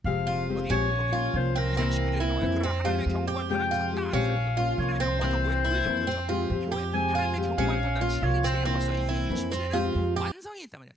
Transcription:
<<
  \new Staff \with { instrumentName = "Clarinet" } { \time 4/4 \key f \minor \tempo 4 = 139 f''4 r8 des''4. c''8 bes'8~ | bes'4. r2 r8 | g''4 r8 f''4. des''8 c''8~ | c''2.~ c''8 r8 |
aes''4 r8 f''4. des''8 c''8~ | c''4. r2 r8 | }
  \new Staff \with { instrumentName = "Cuban tres" } { \time 4/4 \key f \minor r8 f'4 des'4 f'4 c'8 | c'4 e'4 c'8 f'4 g'8~ | g'8 f'4 des'4 f'4 c'8 | c'4 e'4 c'8 f'4 g'8~ |
g'8 f'4 des'4 f'4 c'8 | c'4 e'4 c'8 f'4 g'8 | }
  \new Staff \with { instrumentName = "Nylon-string guitar" } { \time 4/4 \key f \minor <c f aes c' g'>4 <f aes c' g'>8 <f aes c' g'>8 r8 <bes des' f'>8 <f bes des' f'>4 | <c e bes c' e'>4 <e bes c' e'>8 <e bes c' e'>8 r8 <f aes c' g'>8 <f aes c' g'>4 | <c f aes c' g'>4 <f aes c' g'>8 <f aes c' g'>8 r8 <bes des' f'>8 <f bes des' f'>4 | <c e bes c' e'>4 <e bes c' e'>8 <e bes c' e'>8 r8 <f aes c' g'>8 <f aes c' g'>4 |
<c f aes c'>4 <f aes c' g'>8 <f aes c' g'>8 r8 <bes des' f'>8 <f bes des' f'>4 | <c e bes c' e'>4 <e bes c' e'>8 <e bes c' e'>8 r8 <f aes c' g'>8 <f aes c' g'>4 | }
  \new Staff \with { instrumentName = "Upright bass" } { \clef bass \time 4/4 \key f \minor f,,4. bes,,4. c,4~ | c,4. f,4. f,4~ | f,4. bes,,4. c,4~ | c,4. f,4. f,4~ |
f,4. bes,,4. c,4~ | c,4. f,4. f,4 | }
>>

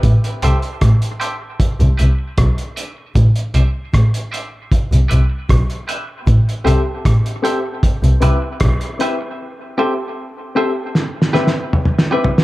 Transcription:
<<
  \new Staff \with { instrumentName = "Clean electric guitar" } { \time 4/4 \key a \minor \tempo 4 = 77 r8 <g' c'' e''>8 r8 <g' c'' e''>8 r8 <g' b' e''>8 r8 <g' b' e''>8 | r8 <g' c'' e''>8 r8 <g' c'' e''>8 r8 <g' b' e''>8 r8 <g' b' e''>8 | r8 <g' c'' e''>8 r8 <g' c'' e''>8 r8 <g' b' e''>8 r8 <g' b' e''>8 | r8 <g' c'' e''>8 r8 <g' c'' e''>8 r8 <g' b' e''>8 r8 <g' b' e''>8 | }
  \new Staff \with { instrumentName = "Upright piano" } { \time 4/4 \key a \minor r8 <c' g' a'>16 r8. <c' g' a'>16 r8 <e' b'>16 <c' e' b'>16 r8. <c' e' b'>16 r16 | r8 <c' g' a'>16 r8. <c' g' a'>16 r8. <c' e' b'>16 r8. <c' e' b'>16 r16 | r8 <c' g' a'>16 r8. <c' g' a'>16 r8 <e' b'>16 <c' e' b'>16 r8. <c' e' b'>16 r16 | r8 <c' g' a'>16 r8. <c' g' a'>16 r8. <c' e' b'>16 r8. <c' e' b'>16 r16 | }
  \new Staff \with { instrumentName = "Double bass" } { \clef bass \time 4/4 \key a \minor a,,8 c,8 a,,8 r8. c,16 c,8 b,,8. r16 | a,,8 c,8 a,,8 r8. c,16 c,8 b,,8. r16 | a,,8 c,8 a,,8 r8. c,16 c,8 b,,8. r16 | r1 | }
  \new DrumStaff \with { instrumentName = "Drums" } \drummode { \time 4/4 <hh bd>16 hh16 hh16 hh16 <hh bd ss>16 hh16 hh8 <hh bd>16 hh16 hh8 <hh bd ss>16 hh16 hh8 | <hh bd>16 hh16 hh8 <hh bd ss>16 hh16 hh8 <hh bd>16 hh16 hh8 <hh bd ss>16 hh16 hh8 | <hh bd>16 hh16 hh8 <hh bd ss>16 hh16 hh8 <hh bd>16 hh16 hh8 <hh bd ss>16 hh16 hh8 | r4 r4 \tuplet 3/2 { sn16 r16 sn16 sn16 sn16 r16 toml16 toml16 sn16 r16 tomfh16 sn16 } | }
>>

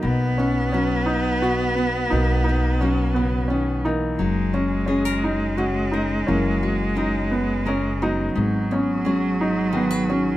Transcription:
<<
  \new Staff \with { instrumentName = "Nylon-string guitar" } { \time 6/8 \key b \major \tempo 4. = 58 << { r8 dis'8 fis'4 dis'8 fis'8 | r8 dis'8 fis'2 | r8 fis'8 gis'16 ais'8. cis'8 ais'8 | r8 fis'8 ais'4 ais'8 ais'8 |
r8 b8 fis'4 gis'16 b'16 fis'8 | } \\ { <b, fis>4 fis4 b,4 | b,4 fis8 cis8 dis8 e8 | fis4 cis'4 cis4 | fis4 cis'4 cis4 |
gis,4 gis4 dis4 | } >> }
  \new Staff \with { instrumentName = "Upright piano" } { \time 6/8 \key b \major dis'8 cis'8 cis'8 dis'8 fis'8 b8 | dis'8 dis'8 cis'8 b8 cis'8 dis'8~ | dis'8 cis'8 cis'8 dis'8 fis'8 dis'8 | cis'4 dis'8 b8 cis'8 dis'8~ |
dis'8 cis'8 cis'8 dis'8 b8 cis'8 | }
  \new Staff \with { instrumentName = "Upright piano" } { \time 6/8 \key b \major <fis ais>4 r2 | <fis ais>4. r4 ais8~ | ais4 r2 | <e ais>4. r4 <fis b>8~ |
<fis b>4 r2 | }
  \new Staff \with { instrumentName = "Cello" } { \clef bass \time 6/8 \key b \major b2.~ | b2~ b8 r8 | gis2.~ | gis2. |
fis2. | }
  \new Staff \with { instrumentName = "Upright bass" } { \clef bass \time 6/8 \key b \major b,,2. | b,,2. | fis,,2. | fis,,2. |
gis,,2. | }
>>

